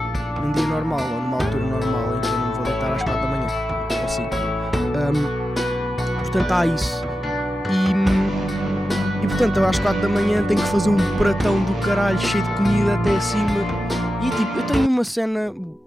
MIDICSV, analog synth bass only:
0, 0, Header, 1, 2, 480
1, 0, Start_track
1, 0, Tempo, 833333
1, 807, Time_signature, 4, 2, 24, 8
1, 8567, End_track
2, 0, Start_track
2, 0, Title_t, "Analog synth bass"
2, 0, Program_c, 0, 38
2, 0, Note_on_c, 0, 34, 108
2, 543, Note_off_c, 0, 34, 0
2, 807, Note_on_c, 0, 33, 103
2, 1504, Note_off_c, 0, 33, 0
2, 1526, Note_on_c, 0, 33, 103
2, 1755, Note_off_c, 0, 33, 0
2, 1766, Note_on_c, 0, 33, 110
2, 2463, Note_off_c, 0, 33, 0
2, 2487, Note_on_c, 0, 33, 99
2, 2715, Note_off_c, 0, 33, 0
2, 2726, Note_on_c, 0, 35, 112
2, 3423, Note_off_c, 0, 35, 0
2, 3444, Note_on_c, 0, 35, 101
2, 3673, Note_off_c, 0, 35, 0
2, 3686, Note_on_c, 0, 35, 102
2, 4383, Note_off_c, 0, 35, 0
2, 4646, Note_on_c, 0, 31, 105
2, 5343, Note_off_c, 0, 31, 0
2, 5365, Note_on_c, 0, 31, 102
2, 5594, Note_off_c, 0, 31, 0
2, 5608, Note_on_c, 0, 31, 110
2, 6304, Note_off_c, 0, 31, 0
2, 6326, Note_on_c, 0, 31, 94
2, 6555, Note_off_c, 0, 31, 0
2, 6566, Note_on_c, 0, 34, 112
2, 7264, Note_off_c, 0, 34, 0
2, 7289, Note_on_c, 0, 34, 100
2, 7516, Note_off_c, 0, 34, 0
2, 7527, Note_on_c, 0, 34, 108
2, 8224, Note_off_c, 0, 34, 0
2, 8487, Note_on_c, 0, 33, 107
2, 8567, Note_off_c, 0, 33, 0
2, 8567, End_track
0, 0, End_of_file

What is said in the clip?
Num dia normal, ou numa altura normal em que eu não vou deitar às quatro da manhã, ou cinco. Ahm, portanto, há isso. E, e portanto, eu às quatro da manhã tenho que fazer um pratão do caralho cheio de comida até acima. E tipo, eu tenho uma cena